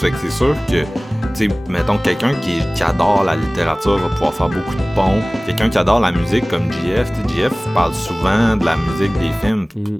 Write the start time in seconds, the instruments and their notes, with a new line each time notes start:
Already playing: tenor saxophone G4
0.01 fingered electric bass C2, tine electric piano C3 G3 B3, muted hollow-body jazz guitar stroke, kick, muted conga
0.13 hollow-body jazz guitar C4 G4 B4, closed hi-hat, high conga, low conga
0.28 fingered electric bass G#1, tine electric piano A2, muted hollow-body jazz guitar stroke, snare, closed hi-hat
0.40 fingered electric bass A1, tine electric piano A2, hollow-body jazz guitar C4 G4 B4, tenor saxophone E4, kick, closed hi-hat, muted conga
0.55 muted hollow-body jazz guitar stroke, snare, closed hi-hat, muted conga
0.68 fingered electric bass A1, tine electric piano C3 G3 B3, tenor saxophone D4, muted hollow-body jazz guitar stroke, kick, closed hi-hat, high conga
0.83 tine electric piano G3 B3, hollow-body jazz guitar C4 G4 B4, snare, closed hi-hat
0.95 tine electric piano A2, tenor saxophone C4, muted hollow-body jazz guitar stroke, muted fingered electric bass stroke, snare, muted conga, high conga
1.11 fingered electric bass A2, closed hi-hat, muted conga, low conga
1.22 tine electric piano C3 G3 B3, hollow-body jazz guitar C4 G4 B4, kick, closed hi-hat, high conga, low conga
1.38 fingered electric bass A1, tine electric piano G3 B3, muted hollow-body jazz guitar stroke, closed hi-hat
1.49 hollow-body jazz guitar C4 G4 B4, kick, closed hi-hat, muted conga
1.66 tine electric piano C3 G3 B3, muted hollow-body jazz guitar stroke, closed hi-hat, muted conga
1.77 fingered electric bass A1, hollow-body jazz guitar C4 G4 B4, tenor saxophone C4, kick, closed hi-hat
1.93 tine electric piano A2, muted hollow-body jazz guitar stroke, closed hi-hat
2.05 tine electric piano A2, hollow-body jazz guitar C4 G4 B4, snare, muted conga, high conga
2.20 muted hollow-body jazz guitar stroke, snare, closed hi-hat
2.31 tine electric piano C3 G3 B3, hollow-body jazz guitar C4 G4 B4, tenor saxophone E4, closed hi-hat, high conga, low conga
2.48 muted hollow-body jazz guitar stroke, closed hi-hat
2.60 fingered electric bass A1, tine electric piano A2, hollow-body jazz guitar C4 G4 B4, kick, closed hi-hat, muted conga
2.75 muted hollow-body jazz guitar stroke, snare, closed hi-hat, muted conga
2.87 fingered electric bass A1, tine electric piano C3 G3 B3, tenor saxophone G4, muted hollow-body jazz guitar stroke, kick, closed hi-hat, high conga
3.03 tine electric piano G3 B3, hollow-body jazz guitar C4 G4 B4, snare, closed hi-hat
3.14 tine electric piano A2, muted fingered electric bass stroke, muted hollow-body jazz guitar stroke, snare, muted conga, high conga
3.30 fingered electric bass A2, hollow-body jazz guitar C4 G4 B4, closed hi-hat, muted conga, low conga
3.41 tine electric piano C3 G3 B3, muted hollow-body jazz guitar stroke, kick, snare, closed hi-hat, high conga, low conga
3.57 fingered electric bass A1, tine electric piano G3 B3, muted hollow-body jazz guitar stroke, closed hi-hat
3.69 tenor saxophone A4, muted hollow-body jazz guitar stroke, closed hi-hat
3.84 tine electric piano C3 G3 B3, kick, closed hi-hat
3.97 fingered electric bass A1, hollow-body jazz guitar C4 G4 B4, tenor saxophone A4, closed hi-hat
4.12 tine electric piano A2, muted hollow-body jazz guitar stroke, kick, closed hi-hat
4.24 muted fingered electric bass stroke, muted hollow-body jazz guitar stroke, snare, muted conga, high conga
4.39 fingered electric bass C2, tine electric piano C3 G3 B3, muted hollow-body jazz guitar stroke, kick, closed hi-hat
4.51 tine electric piano A2, hollow-body jazz guitar C4 G4 B4, tenor saxophone G4, closed hi-hat, high conga, low conga
4.66 fingered electric bass G#1, tine electric piano C3 G3 B3, muted hollow-body jazz guitar stroke, snare, closed hi-hat
4.78 fingered electric bass A1, tine electric piano A2, hollow-body jazz guitar C4 G4 B4, tenor saxophone E4, kick, closed hi-hat, muted conga
4.95 muted hollow-body jazz guitar stroke, snare, muted conga
5.06 fingered electric bass A1, tine electric piano C3 G3 B3, muted hollow-body jazz guitar stroke, kick, closed hi-hat, high conga
5.21 tine electric piano G3 B3, hollow-body jazz guitar C4 G4 B4, snare, closed hi-hat
5.33 tine electric piano A2, muted hollow-body jazz guitar stroke, muted fingered electric bass stroke, snare, muted conga, high conga
5.48 fingered electric bass A2, closed hi-hat, muted conga, low conga
5.60 tine electric piano C3 G3 B3, hollow-body jazz guitar C4 G4 B4, kick, closed hi-hat, high conga, low conga
5.75 fingered electric bass A1, tine electric piano G3 B3, muted hollow-body jazz guitar stroke, closed hi-hat
5.87 kick, closed hi-hat, muted conga
6.03 tine electric piano C3 G3 B3, muted hollow-body jazz guitar stroke, closed hi-hat, muted conga
6.14 fingered electric bass A1, hollow-body jazz guitar C4 G4 B4, tenor saxophone C4, kick, closed hi-hat
6.30 tine electric piano A2, muted hollow-body jazz guitar stroke, closed hi-hat
6.41 tine electric piano A2, hollow-body jazz guitar C4 G4 B4, snare, muted conga, high conga
6.57 fingered electric bass A2, muted hollow-body jazz guitar stroke, closed hi-hat, muted conga
6.69 tine electric piano C3 G3 B3, hollow-body jazz guitar C4 G4 B4, tenor saxophone E4, open hi-hat, high conga, low conga
6.84 fingered electric bass G#1, tine electric piano G3 B3, muted hollow-body jazz guitar stroke, closed hi-hat
6.96 fingered electric bass A1, tine electric piano A2, hollow-body jazz guitar C4 G4 B4, kick, closed hi-hat, muted conga
7.12 muted hollow-body jazz guitar stroke, snare
7.24 fingered electric bass A1, tine electric piano C3 G3 B3, tenor saxophone G4, muted hollow-body jazz guitar stroke, kick, closed hi-hat, high conga
7.39 tine electric piano G3 B3, hollow-body jazz guitar C4 G4 B4, snare, closed hi-hat
7.51 tine electric piano A2, tenor saxophone A4, muted fingered electric bass stroke, muted hollow-body jazz guitar stroke, snare, high conga
7.66 fingered electric bass A2, hollow-body jazz guitar C4 G4 B4, closed hi-hat, muted conga, low conga
7.78 tine electric piano C3 G3 B3, muted hollow-body jazz guitar stroke, kick, snare, closed hi-hat, high conga, low conga
7.93 fingered electric bass A1, tine electric piano G3 B3, muted hollow-body jazz guitar stroke, closed hi-hat
8.06 tenor saxophone A4, muted hollow-body jazz guitar stroke, closed hi-hat
8.21 tine electric piano C3 G3 B3, kick, closed hi-hat, muted conga
8.33 fingered electric bass A1, hollow-body jazz guitar C4 G4 B4, closed hi-hat
8.48 tine electric piano A2, muted hollow-body jazz guitar stroke, kick, closed hi-hat
8.60 tine electric piano A2, tenor saxophone G4, muted fingered electric bass stroke, muted hollow-body jazz guitar stroke, snare, muted conga, high conga
8.75 fingered electric bass C2, muted hollow-body jazz guitar stroke, kick, closed hi-hat, muted conga
8.87 tine electric piano C3 G3 B3, hollow-body jazz guitar C4 G4 B4, closed hi-hat, high conga, low conga
9.03 fingered electric bass G#1, tine electric piano G3 B3, muted hollow-body jazz guitar stroke, snare, closed hi-hat
9.15 fingered electric bass A1, tine electric piano A2, hollow-body jazz guitar C4 G4 B4, tenor saxophone E4, kick, closed hi-hat
9.30 muted hollow-body jazz guitar stroke, snare, closed hi-hat, muted conga
9.42 fingered electric bass A1, tine electric piano C3 G3 B3, tenor saxophone D4, muted hollow-body jazz guitar stroke, kick, closed hi-hat, high conga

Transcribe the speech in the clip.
Fait que c'est sûr que sais, mettons, quelqu'un qui, qui adore la littérature va pouvoir faire beaucoup de ponts. Quelqu'un qui adore la musique comme GF, tu sais, GF parle souvent de la musique des films Mhm.